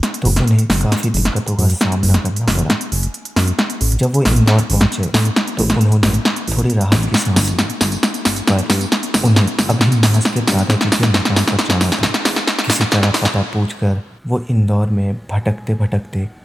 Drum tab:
HH |xxoxxxoxxxoxxxox|xxoxxxoxxxoxxxox|xxoxxxoxxxoxxxox|xxoxxxoxxxoxxxox|
TB |----------------|----------------|----------------|----------------|
SD |o--o--o-o--o----|o--o--o-o-----o-|o-----o-o--o--o-|o--o--o-o-----o-|

HH |xxoxxxoxxxoxxxox|xxoxxxoxxxoxxxox|xxoxxxoxxxoxxxox|xxoxxxox--------|
TB |x-xxx-xxxxxxx-xx|x-xxx-xxxxxxx-xx|x-xxx-xxxxxxx-xx|x-xxx-xx--------|
SD |o-o-o-o-o-o-o-o-|o-o-o-o-o-o-o-o-|oooooooooooooooo|oooooooo--------|